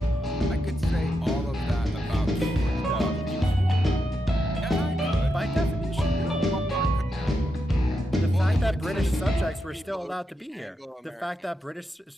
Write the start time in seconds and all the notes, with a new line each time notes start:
Already playing: B1 D5
0.24 E3 B3 D4 G#4, closed hi-hat
0.40 D2, muted overdriven electric guitar stroke, kick, snare, closed hi-hat
0.67 muted overdriven electric guitar stroke, closed hi-hat
0.83 E1 E3 B3 D4 G#4, kick, closed hi-hat
1.11 muted overdriven electric guitar stroke, closed hi-hat
1.26 B1, muted overdriven electric guitar stroke, snare, closed hi-hat
1.54 E3 B3 D4 G#4, closed hi-hat
1.69 G#1, muted overdriven electric guitar stroke, kick, snare
1.85 snare
1.97 E3 B3 D4 G#4
2.12 A1, muted overdriven electric guitar stroke, kick, snare
2.27 snare
2.41 B4, muted overdriven electric guitar stroke, snare
2.56 B1 B2 F#3 A3 D#4, kick, closed hi-hat, splash
2.84 C#5, muted overdriven electric guitar stroke, closed hi-hat
2.99 D#2 D#5, muted overdriven electric guitar stroke, snare, closed hi-hat
3.27 B2 F#3 A3 D#4, closed hi-hat
3.42 F#2 F#5, muted overdriven electric guitar stroke, kick, closed hi-hat
3.69 B2 F#3 A3 D#4 F#5, closed hi-hat
3.84 B1 D#5, muted overdriven electric guitar stroke, kick, snare, closed hi-hat
4.12 muted overdriven electric guitar stroke, closed hi-hat
4.27 A1 A2 G3 C#4 E4 E5, kick, closed hi-hat
4.55 E5, muted overdriven electric guitar stroke, closed hi-hat
4.70 E2 F#5, muted overdriven electric guitar stroke, snare, closed hi-hat
4.98 A2 G3 C#4 E4 E5, closed hi-hat
5.13 C#2, muted overdriven electric guitar stroke, kick, closed hi-hat
5.40 A2 G3 C#4 E4, closed hi-hat
5.55 A1, muted overdriven electric guitar stroke, kick, snare, closed hi-hat
5.83 muted overdriven electric guitar stroke, closed hi-hat
5.98 E1 E3 B3 D4 G#4 D5, kick, closed hi-hat
6.26 D5, muted overdriven electric guitar stroke, closed hi-hat
6.41 G#1, muted overdriven electric guitar stroke, snare, closed hi-hat
6.69 E3 B3 D4 G#4 C#5, closed hi-hat
6.84 B1 B4, muted overdriven electric guitar stroke, kick, closed hi-hat
7.12 E3 B3 D4 G#4, closed hi-hat
7.27 D2, muted overdriven electric guitar stroke, kick, snare, closed hi-hat
7.54 muted overdriven electric guitar stroke, closed hi-hat
7.69 B1 B2 F#3 A3 D#4, kick, closed hi-hat
7.97 muted overdriven electric guitar stroke, closed hi-hat
8.13 F#2, muted overdriven electric guitar stroke, snare, closed hi-hat
8.40 B2 F#3 A3 D#4, closed hi-hat
8.56 D#2, muted overdriven electric guitar stroke, kick, closed hi-hat
8.83 B2 F#3 A3 D#4, closed hi-hat
8.98 B1, muted overdriven electric guitar stroke, kick, snare
9.13 snare
9.26 E1 E3 G#3 D4 F#4 E5, kick, crash